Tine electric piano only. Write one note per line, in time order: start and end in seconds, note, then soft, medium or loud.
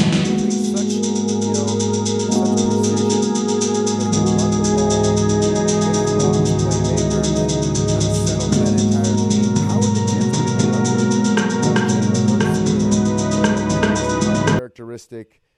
0.00 0.20 G#3 medium
0.00 0.24 B3 medium
0.00 0.25 D#4 medium
0.00 0.26 E4 medium
0.00 0.26 F#4 medium
0.21 2.26 G#3 medium
0.21 2.27 A#3 medium
0.21 2.28 B3 medium
0.27 2.29 D#4 medium
0.27 2.30 F#4 medium
2.28 4.08 G#3 medium
2.28 4.08 A#3 medium
2.28 4.09 B3 medium
2.34 4.10 D#4 medium
2.34 4.11 F#4 medium
4.10 6.14 C#2 medium
4.10 6.15 E3 medium
4.10 6.16 G#3 medium
4.14 6.16 B3 medium
4.14 6.17 D#4 medium
4.14 4.21 F4 medium
4.23 6.21 F#4 medium
6.16 8.21 C#2 medium
6.16 6.25 D#3 medium
6.16 8.22 G#3 medium
6.21 8.25 E3 medium
6.21 8.23 B3 medium
6.21 8.24 D#4 medium
6.21 8.25 F#4 medium
8.49 10.54 G#3 medium
8.49 10.55 A#3 medium
8.49 10.56 B3 medium
8.55 10.56 D#4 medium
8.55 10.57 F#4 medium
10.56 11.59 G#3 medium
10.56 11.60 A#3 medium
10.56 11.61 B3 medium
10.62 11.62 D#4 medium
10.62 11.63 F#4 medium
11.61 12.39 G#3 medium
11.61 12.40 A#3 medium
11.61 12.40 B3 medium
11.61 12.41 D#4 medium
11.61 12.42 F#4 medium
12.37 14.42 C#2 medium
12.37 14.42 E3 medium
12.37 14.43 G#3 medium
12.42 14.44 B3 medium
12.42 14.45 D#4 medium
12.42 14.45 F#4 medium
14.44 14.59 C#2 medium
14.44 14.59 E3 medium
14.44 14.59 G#3 medium
14.48 14.59 B3 medium
14.48 14.59 D#4 medium
14.48 14.56 E4 medium